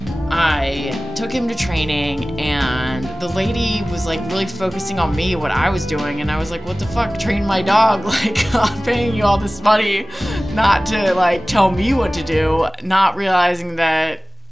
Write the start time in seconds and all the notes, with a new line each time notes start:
0.06 D2 D3 F3 B3 D4, kick, closed hi-hat, maracas
0.10 E4
0.34 snare, maracas
0.48 kick, closed hi-hat
0.68 F#4
0.75 D3 F3 B3 G4, closed hi-hat, maracas
0.79 D4
0.85 E5
0.91 finger snap, snare, closed hi-hat, maracas
1.17 maracas
1.34 F4, muted picked electric bass stroke, closed hi-hat, maracas
1.59 B1, kick, snare, maracas
1.76 A4, closed hi-hat, maracas
2.03 maracas
2.17 A1 D3 F3 B3, closed hi-hat
2.21 E4
2.45 kick, maracas
2.59 D2 D3 F#3 C4, finger snap, snare, closed hi-hat, maracas
2.63 D#4
2.87 C2, maracas
3.02 F4, snare, closed hi-hat, maracas
3.29 F#1, snare, closed hi-hat, maracas
3.44 G1 B2 G3 A3 A4 F5 B5, kick, closed hi-hat, maracas
3.48 F4
3.72 snare, maracas
3.86 kick, closed hi-hat
4.13 A#2 G3 A3 F4, closed hi-hat, maracas
4.17 B2 F4
4.30 finger snap, snare, closed hi-hat, maracas
4.55 maracas
4.71 G4, muted picked electric bass stroke, closed hi-hat, maracas
4.96 B1, kick, snare, maracas
5.10 B4, kick, maracas
5.14 A4, closed hi-hat
5.41 maracas
5.55 G1 B2 G3 A3 B4, kick, closed hi-hat
5.60 B3
5.82 maracas
5.98 finger snap, muted picked electric bass stroke, snare, closed hi-hat, maracas
6.24 C2, kick, maracas
6.40 snare, closed hi-hat, maracas
6.67 G1, snare, closed hi-hat, maracas
6.82 A1 B2 G3 A3 E4 G4 C#5 B5, kick, closed hi-hat, maracas
6.86 C#4
7.10 maracas
7.24 kick, closed hi-hat
7.51 B2 G3 A3 G4, closed hi-hat, maracas
7.55 B3
7.62 C#4
7.68 B3, finger snap, snare, closed hi-hat, maracas
7.94 maracas
8.10 C#4, muted picked electric bass stroke, closed hi-hat, maracas
8.35 G1, kick, snare, maracas
8.52 closed hi-hat, maracas
8.79 maracas
8.93 E1 B2 G3 A3, closed hi-hat
8.97 C#4
9.21 kick, maracas
10.20 D2 C3 F3 A3 D5 C6, kick, closed hi-hat, crash, maracas
10.24 D4
10.48 snare, maracas
10.62 C3 F3 A3 D4, kick, closed hi-hat
10.66 E4
10.89 muted picked electric bass stroke, closed hi-hat, maracas
11.06 B3, finger snap, snare, closed hi-hat, maracas
11.32 A3, muted picked electric bass stroke, maracas
11.48 C2 C4, closed hi-hat
11.73 kick, snare, maracas
11.89 D2 D4, kick, closed hi-hat, maracas
12.17 B3, maracas
12.32 G1 A3, kick, closed hi-hat, maracas
12.58 maracas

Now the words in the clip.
I took him to training and the lady was like really focusing on me what I was doing and I was like what the fuck? Train my dog. Like I'm paying you all this money not to like tell me what to do not realizing that